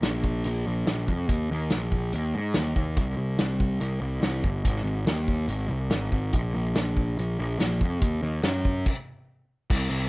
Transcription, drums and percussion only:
0.03 snare medium
0.03 closed hi-hat medium
0.24 kick medium
0.44 closed hi-hat medium
0.87 snare loud
0.87 closed hi-hat medium
1.08 kick medium
1.29 kick medium
1.29 closed hi-hat medium
1.70 snare medium
1.70 closed hi-hat medium
1.92 kick medium
2.13 closed hi-hat medium
2.54 snare loud
2.54 closed hi-hat medium
2.76 kick medium
2.97 kick medium
2.97 closed hi-hat soft
3.39 snare loud
3.39 closed hi-hat medium
3.60 kick medium
3.81 closed hi-hat medium
4.23 snare medium
4.23 closed hi-hat medium
4.44 kick medium
4.65 kick medium
4.65 closed hi-hat medium
4.76 snare soft
5.07 snare loud
5.07 closed hi-hat medium
5.28 kick medium
5.49 closed hi-hat medium
5.90 snare loud
5.90 closed hi-hat medium
6.12 kick medium
6.33 kick medium
6.33 closed hi-hat soft
6.75 snare loud
6.75 closed hi-hat medium
6.97 kick medium
7.19 closed hi-hat soft
7.60 snare medium
7.60 closed hi-hat medium
7.81 kick medium
8.02 kick medium
8.02 closed hi-hat soft
8.43 snare medium
8.43 closed hi-hat medium
8.65 kick medium
8.86 kick medium
8.86 crash medium
9.70 kick loud
9.70 crash medium

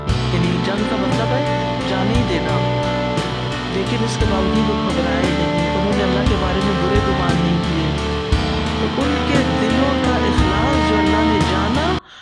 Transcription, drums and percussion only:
0.09 kick medium
0.09 crash loud
0.44 ride medium
0.78 ride medium
1.12 snare loud
1.12 ride medium
1.46 ride medium
1.81 ride medium
2.15 kick medium
2.15 ride medium
2.49 ride medium
2.83 ride medium
3.17 snare medium
3.17 ride medium
3.52 ride medium
3.86 ride medium
4.20 kick medium
4.20 ride medium
4.55 ride medium
4.90 ride medium
5.24 snare loud
5.24 ride medium
5.58 ride medium
5.92 ride medium
6.26 kick loud
6.26 ride medium
6.61 ride medium
6.95 kick medium
6.95 ride medium
7.29 snare loud
7.29 ride medium
7.63 ride medium
7.98 ride medium
8.32 kick loud
8.32 crash medium
8.66 ride medium
9.01 ride medium
9.35 snare loud
9.35 ride medium
9.70 ride medium
10.04 ride medium
10.38 kick loud
10.38 ride medium
10.73 ride medium
11.06 ride medium
11.41 snare loud
11.41 ride loud
11.75 ride medium

